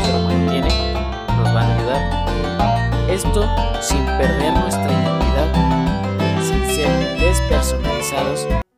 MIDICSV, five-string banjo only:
0, 0, Header, 1, 2, 480
1, 0, Start_track
1, 0, Tempo, 327332
1, 1893, Time_signature, 4, 2, 24, 8
1, 12637, End_track
2, 0, Start_track
2, 0, Title_t, "Five-string banjo"
2, 0, Program_c, 0, 105
2, 0, Note_on_c, 0, 67, 62
2, 57, Note_on_c, 0, 57, 91
2, 206, Note_on_c, 0, 65, 60
2, 406, Note_off_c, 0, 67, 0
2, 435, Note_on_c, 0, 53, 61
2, 446, Note_off_c, 0, 57, 0
2, 683, Note_off_c, 0, 65, 0
2, 689, Note_on_c, 0, 65, 60
2, 916, Note_on_c, 0, 55, 67
2, 1017, Note_off_c, 0, 55, 0
2, 1017, Note_on_c, 0, 57, 66
2, 1160, Note_off_c, 0, 65, 0
2, 1166, Note_on_c, 0, 65, 65
2, 1374, Note_off_c, 0, 57, 0
2, 1391, Note_on_c, 0, 57, 78
2, 1645, Note_on_c, 0, 67, 57
2, 1689, Note_off_c, 0, 53, 0
2, 1877, Note_off_c, 0, 57, 0
2, 1882, Note_on_c, 0, 58, 84
2, 1883, Note_off_c, 0, 67, 0
2, 2119, Note_off_c, 0, 65, 0
2, 2124, Note_on_c, 0, 62, 63
2, 2358, Note_off_c, 0, 58, 0
2, 2364, Note_on_c, 0, 58, 62
2, 2596, Note_off_c, 0, 62, 0
2, 2614, Note_on_c, 0, 62, 62
2, 2836, Note_off_c, 0, 58, 0
2, 2853, Note_on_c, 0, 58, 68
2, 3086, Note_off_c, 0, 62, 0
2, 3103, Note_on_c, 0, 62, 69
2, 3311, Note_off_c, 0, 62, 0
2, 3329, Note_on_c, 0, 62, 64
2, 3532, Note_off_c, 0, 58, 0
2, 3581, Note_on_c, 0, 67, 61
2, 3804, Note_on_c, 0, 56, 89
2, 3902, Note_off_c, 0, 56, 0
2, 3902, Note_on_c, 0, 58, 92
2, 4009, Note_off_c, 0, 62, 0
2, 4243, Note_off_c, 0, 67, 0
2, 4284, Note_on_c, 0, 62, 64
2, 4285, Note_off_c, 0, 58, 0
2, 4518, Note_off_c, 0, 62, 0
2, 4536, Note_on_c, 0, 62, 61
2, 4759, Note_on_c, 0, 58, 75
2, 4996, Note_off_c, 0, 62, 0
2, 5014, Note_on_c, 0, 62, 64
2, 5222, Note_off_c, 0, 58, 0
2, 5239, Note_on_c, 0, 58, 80
2, 5487, Note_on_c, 0, 67, 66
2, 5679, Note_off_c, 0, 62, 0
2, 5717, Note_off_c, 0, 58, 0
2, 5722, Note_off_c, 0, 67, 0
2, 5723, Note_on_c, 0, 55, 90
2, 5972, Note_on_c, 0, 64, 58
2, 6204, Note_on_c, 0, 67, 63
2, 6448, Note_off_c, 0, 55, 0
2, 6454, Note_on_c, 0, 55, 78
2, 6671, Note_off_c, 0, 64, 0
2, 6677, Note_on_c, 0, 64, 69
2, 6926, Note_off_c, 0, 55, 0
2, 6932, Note_on_c, 0, 55, 66
2, 7156, Note_on_c, 0, 60, 67
2, 7406, Note_off_c, 0, 64, 0
2, 7412, Note_on_c, 0, 64, 60
2, 7629, Note_off_c, 0, 55, 0
2, 7634, Note_on_c, 0, 55, 94
2, 7842, Note_off_c, 0, 60, 0
2, 7876, Note_off_c, 0, 64, 0
2, 7893, Note_on_c, 0, 64, 64
2, 8103, Note_off_c, 0, 55, 0
2, 8120, Note_on_c, 0, 55, 64
2, 8257, Note_off_c, 0, 67, 0
2, 8348, Note_off_c, 0, 64, 0
2, 8366, Note_on_c, 0, 64, 67
2, 8577, Note_off_c, 0, 55, 0
2, 8595, Note_on_c, 0, 55, 72
2, 8854, Note_on_c, 0, 60, 64
2, 9036, Note_off_c, 0, 64, 0
2, 9084, Note_on_c, 0, 64, 68
2, 9283, Note_off_c, 0, 55, 0
2, 9335, Note_on_c, 0, 67, 61
2, 9521, Note_off_c, 0, 60, 0
2, 9567, Note_off_c, 0, 64, 0
2, 9567, Note_off_c, 0, 67, 0
2, 10047, Note_on_c, 0, 55, 65
2, 10055, Note_on_c, 0, 60, 66
2, 10059, Note_on_c, 0, 64, 61
2, 10161, Note_off_c, 0, 55, 0
2, 10161, Note_off_c, 0, 60, 0
2, 10166, Note_off_c, 0, 64, 0
2, 11029, Note_on_c, 0, 55, 65
2, 11036, Note_on_c, 0, 60, 70
2, 11037, Note_on_c, 0, 64, 67
2, 11132, Note_off_c, 0, 55, 0
2, 11134, Note_off_c, 0, 60, 0
2, 11137, Note_off_c, 0, 64, 0
2, 11983, Note_on_c, 0, 57, 60
2, 11988, Note_on_c, 0, 62, 64
2, 11995, Note_off_c, 0, 62, 0
2, 11995, Note_on_c, 0, 62, 64
2, 12091, Note_off_c, 0, 57, 0
2, 12096, Note_off_c, 0, 62, 0
2, 12637, End_track
0, 0, End_of_file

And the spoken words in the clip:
ser humano tiene, nos van a ayudar. Esto sin perder nuestra identidad, sin ser despersonalizados